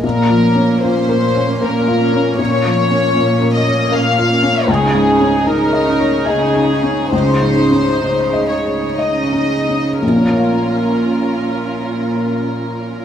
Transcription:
<<
  \new Staff \with { instrumentName = "Violin section" } { \time 3/4 \key bes \minor \tempo 4 = 74 bes'4 c''4 bes'4 | des''4. ees''8 f''4 | aes'4 bes'4 aes'4 | c''4. des''8 ees''4 |
bes'2. | }
  \new Staff \with { instrumentName = "Felt piano" } { \time 3/4 \key bes \minor \tuplet 3/2 { bes,8 f8 des'8 f'8 bes'8 des''8 bes'8 f'8 des'8 } | \tuplet 3/2 { bes,8 f8 des'8 f'8 bes'8 des''8 bes'8 f'8 des'8 } | \tuplet 3/2 { des,8 aes,8 des'8 ees'8 ees''8 des''8 ees''8 ees'8 des'8 } | \tuplet 3/2 { des,8 aes,8 des'8 ees'8 ees''8 des''8 ees''8 ees'8 des'8 } |
<bes,, bes, des' f' des'' f''>2. | }
  \new Staff \with { instrumentName = "Viola section" } { \time 3/4 \key bes \minor r8 <bes des'>4 <bes des'>4 <bes des'>8~ | <bes des'>8 <bes des'>4 <bes des'>4 <bes des'>8 | ees'8 ees'4 ees'4 ees'8~ | ees'8 ees'4 ees'4 ees'8 |
<des' f'>2. | }
  \new Staff \with { instrumentName = "Cello section" } { \clef bass \time 3/4 \key bes \minor bes,4 bes,4 bes,4 | bes,4 bes,4 bes,4 | des4 des4 des4 | des4 des4 des4 |
bes,2. | }
>>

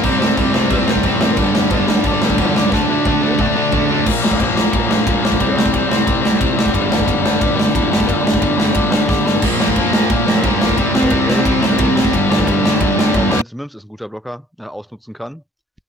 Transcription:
<<
  \new Staff \with { instrumentName = "Distorted electric guitar" } { \clef bass \time 4/4 \key c \lydian \tempo 4 = 179 <c g c'>8 <c g c'>8 <c g c'>8 <c g c'>8 <c g c'>8 <c g c'>8 <c g c'>8 <c g c'>8 | <g, d g>8 <g, d g>8 <g, d g>8 <g, d g>8 <g, d g>8 <g, d g>8 <g, d g>8 <g, d g>8 | <d a d'>8 <d a d'>8 <d a d'>8 <d a d'>8 <d a d'>8 <d a d'>8 <d a d'>8 <d a d'>8 | r1 |
r1 | r1 | r1 | <bes, f bes>8 <bes, f bes>8 <bes, f bes>8 <bes, f bes>8 <bes, f bes>8 <bes, f bes>8 <bes, f bes>8 <bes, f bes>8 |
<c g c'>8 <c g c'>8 <c g c'>8 <c g c'>8 <c g c'>8 <c g c'>8 <c g c'>8 <c g c'>8 | <g, d g>8 <g, d g>8 <g, d g>8 <g, d g>8 <g, d g>8 <g, d g>8 <g, d g>8 <g, d g>8 | }
  \new Staff \with { instrumentName = "Distorted electric guitar" } { \clef bass \time 4/4 \key c \lydian <c g c'>8 <c g c'>8 <c g c'>8 <c g c'>8 <c g c'>8 <c g c'>8 <c g c'>8 <c g c'>8 | <g, d g>8 <g, d g>8 <g, d g>8 <g, d g>8 <g, d g>8 <g, d g>8 <g, d g>8 <g, d g>8 | <d a d'>8 <d a d'>8 <d a d'>8 <d a d'>8 <d a d'>8 <d a d'>8 <d a d'>8 <d a d'>8 | <bes, f bes>8 <bes, f bes>8 <bes, f bes>8 <bes, f bes>8 <bes, f bes>8 <bes, f bes>8 <bes, f bes>8 <bes, f bes>8 |
<c g c'>8 <c g c'>8 <c g c'>8 <c g c'>8 <c g c'>8 <c g c'>8 <c g c'>8 <c g c'>8 | <g, d g>8 <g, d g>8 <g, d g>8 <g, d g>8 <g, d g>8 <g, d g>8 <g, d g>8 <g, d g>8 | <g, d g>8 <g, d g>8 <g, d g>8 <g, d g>8 <g, d g>8 <g, d g>8 <g, d g>8 <g, d g>8 | <bes, f bes>8 <bes, f bes>8 <bes, f bes>8 <bes, f bes>8 <bes, f bes>8 <bes, f bes>8 <bes, f bes>8 <bes, f bes>8 |
<c g c'>8 <c g c'>8 <c g c'>8 <c g c'>8 <c g c'>8 <c g c'>8 <c g c'>8 <c g c'>8 | <g, d g>8 <g, d g>8 <g, d g>8 <g, d g>8 <g, d g>8 <g, d g>8 <g, d g>8 <g, d g>8 | }
  \new Staff \with { instrumentName = "Picked electric bass" } { \clef bass \time 4/4 \key c \lydian c,8 c,8 c,8 c,8 c,8 c,8 a,,4 | g,,8 g,,8 g,,4 g,,8 g,,8 e,8 cis,8 | d,8 d,8 d,8 d,8 d,8 d,8 d,4 | bes,,8 bes,,8 bes,,4 bes,,8 bes,,8 g,8 bes,,8 |
c,8 c,8 c,8 c,8 c,8 c,8 c,4 | g,,8 g,,8 g,,4 g,,8 g,,8 e,8 g,,8 | g,,8 g,,8 g,,8 g,,8 g,,8 g,,8 g,,4 | bes,,8 bes,,8 bes,,4 bes,,8 bes,,8 g,8 bes,,8 |
c,8 c,8 c,8 c,8 c,8 c,8 c,4 | g,,8 g,,8 g,,4 g,,8 g,,8 e,8 cis,8 | }
  \new DrumStaff \with { instrumentName = "Drums" } \drummode { \time 4/4 <cymc bd>8 sn8 <cymc bd>8 sn8 <cymc bd>8 sn16 bd16 <cymc bd>8 sn8 | <cymc bd>8 sn8 <cymc bd>8 sn8 <cymc bd>8 sn16 bd16 <cymc bd>8 sn8 | <bd sn>4 <bd tommh>8 tommh8 <bd toml>4 <bd tomfh>8 tomfh8 | <cymc bd>8 sn16 bd16 <bd cymr>8 sn8 <bd cymr>8 sn8 <bd cymr>8 sn16 bd16 |
<bd cymr>8 sn16 bd16 <bd cymr>8 sn8 <bd cymr>8 sn8 <bd cymr>8 sn16 bd16 | <bd cymr>8 sn16 bd16 <bd cymr>8 sn8 <bd cymr>8 sn8 <bd cymr>8 sn16 bd16 | <bd cymr>8 sn16 bd16 <bd cymr>8 sn8 <bd cymr>8 sn8 <bd sn>8 sn8 | <cymc bd>8 sn16 bd16 <bd cymr>8 sn8 <bd cymr>8 sn8 <bd cymr>8 sn16 bd16 |
<bd cymr>8 sn16 bd16 <bd cymr>8 sn8 <bd cymr>8 sn8 <bd cymr>8 sn16 bd16 | <bd cymr>8 sn16 bd16 <bd cymr>8 sn8 <bd cymr>8 sn8 <bd cymr>8 sn8 | }
>>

